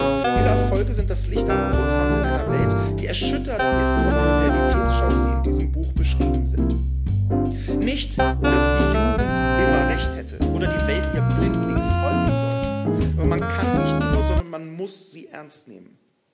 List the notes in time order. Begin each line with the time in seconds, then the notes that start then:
Already playing: A1 C#3 C#4
0.01 open hi-hat
0.23 B2 B3, muted upright bass stroke
0.36 G1 A3 D4 G4 B4, open hi-hat
0.75 snare, closed hi-hat
0.99 kick, open hi-hat
1.12 open hi-hat
1.35 G3 C4 F4 A#4
1.48 C2 G2 G3, open hi-hat
1.73 D3 D4, kick, crash
2.09 E3 A3 D4 G4, open hi-hat
2.23 C3 C4, open hi-hat
2.39 A2 A3
2.46 B1 A#2 E3 A#3 D4 G4 A4
2.60 G1, open hi-hat
2.98 closed hi-hat
3.21 D3 G3 C4 F4, open hi-hat
3.35 open hi-hat
3.59 C3 C4, muted upright bass stroke
3.72 C2, open hi-hat
3.96 F3 A#3 E4 A4
4.10 D3 D4, closed hi-hat
4.47 C3 D3 G3 C4 F4, open hi-hat
4.72 A#2 A#3, kick
4.84 C2, open hi-hat
5.07 D3 G3 C4 F4, snare
5.23 open hi-hat
5.45 D3 G3 C4 G4
5.59 closed hi-hat
5.83 open hi-hat
5.96 C2, open hi-hat
6.20 D3 G3 C4 F4, snare
6.34 closed hi-hat
6.57 C3 F3 A#3 E4, open hi-hat
6.71 open hi-hat
7.06 G1, open hi-hat
7.30 D3 G3 C4 F4
7.45 open hi-hat
7.68 D3 G3 C4 D4
7.82 closed hi-hat
8.18 C2 C3 C4, open hi-hat
8.41 D3 G3 C4 D4 F4
8.56 closed hi-hat
8.79 E3 A3 D4 G4, snare, open hi-hat
8.93 A2 A3, open hi-hat
9.16 A1 C3 C4, kick
9.28 A#1, open hi-hat
9.66 D3 G3 C4 F4, open hi-hat
10.03 D2, closed hi-hat
10.29 open hi-hat
10.40 D#2 D#3 G#3 C#4 F4, snare, ride
10.65 D#4, kick
10.77 C#2, hi-hat pedal, ride
11.03 ride
11.14 B1
11.19 A#3
11.29 snare
11.38 C#3 F3 A#3 E4, snare
11.51 A#1, ride
11.76 F4, kick, ride
11.88 F2, ride
12.11 C#3 F3 B3 E4
12.26 A#2 C#4, hi-hat pedal, ride
12.51 ride
12.62 G#2, ride
12.85 E3 A#3 D#4 G#4
12.99 D#2, snare, hi-hat pedal, ride
13.23 D#3 G#3 C#4 G#4, kick
13.36 F2, ride
13.41 A#3
13.62 B3, snare
13.73 D#2 D#3 G#3 C#4 F4, ride
13.78 C#4
13.99 D4, snare
14.10 C#2, snare, hi-hat pedal, ride
14.16 D#4
14.36 kick, ride